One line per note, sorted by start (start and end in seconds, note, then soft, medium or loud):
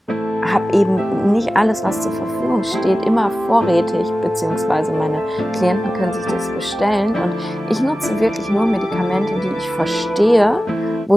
0.08 1.37 A2 soft
0.08 0.97 A2 medium
0.08 0.95 E3 medium
0.08 0.92 A3 medium
0.08 0.97 A3 medium
0.08 0.93 C4 medium
0.08 0.98 C4 medium
0.08 0.93 E4 medium
0.08 0.98 E4 medium
0.08 0.99 A4 medium
0.08 7.11 A4 medium
0.08 3.59 C5 medium
0.08 3.59 E5 medium
0.08 5.35 C6 medium
0.96 1.41 E3 soft
0.96 1.81 A3 medium
0.96 1.41 A3 soft
0.96 1.81 C4 medium
0.96 1.41 C4 soft
0.96 1.42 E4 medium
0.96 1.40 G4 medium
0.96 1.81 E5 medium
1.40 1.84 A3 soft
1.40 1.85 C4 soft
1.40 1.86 F4 medium
1.84 2.73 A2 medium
1.84 2.71 E3 medium
1.84 2.69 A3 medium
1.84 2.73 A3 medium
1.84 2.69 C4 soft
1.84 2.74 C4 medium
1.84 2.70 D4 medium
1.84 2.73 E4 medium
1.84 2.74 E4 medium
2.72 3.17 E3 soft
2.72 3.57 A3 medium
2.72 3.18 A3 soft
2.72 3.58 C4 soft
2.72 3.17 C4 medium
2.72 3.16 E4 soft
2.72 3.58 E4 medium
2.72 3.61 G4 medium
3.17 3.61 A3 soft
3.17 3.61 C4 soft
3.17 3.61 E4 soft
3.59 4.50 A2 medium
3.59 4.90 A2 soft
3.59 4.48 F3 medium
3.59 4.45 A3 medium
3.59 4.48 A3 medium
3.59 4.45 C4 medium
3.59 4.49 C4 medium
3.59 4.46 F4 medium
3.59 4.50 F4 medium
3.59 6.69 A4 medium
3.59 7.11 C5 medium
3.59 10.64 A5 medium
4.48 4.93 F3 soft
4.48 4.93 A3 soft
4.48 5.33 A3 medium
4.48 4.93 C4 medium
4.48 5.34 C4 medium
4.48 4.91 F4 soft
4.48 5.34 F4 medium
4.93 5.37 A3 soft
4.93 5.37 C4 soft
4.93 5.37 F4 soft
4.93 5.14 D5 medium
5.17 5.37 E5 medium
5.37 6.26 A2 medium
5.37 6.24 F3 medium
5.37 6.26 A3 medium
5.37 6.22 A3 medium
5.37 6.26 C4 medium
5.37 6.22 C4 medium
5.37 6.23 D4 medium
5.37 6.27 F4 medium
5.37 5.80 F5 medium
5.37 7.13 D6 medium
5.84 6.03 G5 medium
6.05 6.25 F5 medium
6.25 6.70 F3 medium
6.25 7.10 A3 medium
6.25 6.70 A3 medium
6.25 6.70 C4 medium
6.25 7.11 C4 medium
6.25 6.68 F4 medium
6.25 7.11 G4 medium
6.25 6.68 A5 medium
6.70 7.13 A3 soft
6.70 7.15 C4 soft
6.70 7.14 F4 soft
6.70 7.12 G5 medium
7.14 8.02 D3 medium
7.14 8.43 D3 medium
7.14 7.98 F3 medium
7.14 8.00 F3 medium
7.14 8.03 A3 medium
7.14 7.99 D4 medium
7.14 8.02 D4 medium
7.14 8.04 E4 medium
7.14 7.99 E4 medium
7.14 11.08 A4 medium
7.14 10.64 E5 medium
7.14 10.64 D6 medium
8.02 8.46 F3 medium
8.02 8.86 F3 medium
8.02 8.47 A3 medium
8.02 8.87 D4 medium
8.02 8.46 D4 medium
8.02 8.87 E4 medium
8.02 8.45 E4 medium
8.46 8.91 A3 soft
8.46 8.91 D4 soft
8.46 8.91 E4 soft
8.46 8.93 G4 medium
8.91 9.79 D3 medium
8.91 9.75 F3 medium
8.91 9.78 F3 medium
8.91 9.79 A3 medium
8.91 9.75 D4 soft
8.91 9.80 D4 medium
8.91 9.75 E4 medium
8.91 9.81 E4 medium
8.91 9.38 A4 medium
9.37 10.28 B4 medium
9.78 10.62 F3 medium
9.78 10.23 F3 medium
9.78 10.24 A3 medium
9.78 10.63 D4 medium
9.78 10.22 D4 soft
9.78 10.63 E4 medium
9.78 10.21 E4 medium
10.22 10.67 A3 soft
10.22 10.68 D4 soft
10.22 10.67 E4 soft
10.27 10.69 A4 medium
10.67 11.08 E3 medium
10.67 11.08 E3 soft
10.67 11.08 A3 medium
10.67 11.08 C4 medium
10.67 11.08 E4 medium
10.67 11.08 C5 medium
10.67 11.08 E5 medium
10.67 11.08 C6 medium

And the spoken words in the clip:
habe eben nicht alles, was zur Verfügung steht, immer vorrätig, beziehungsweise meine Klienten können sich das bestellen. Und ich nutze wirklich nur Medikamente, die ich verstehe, wo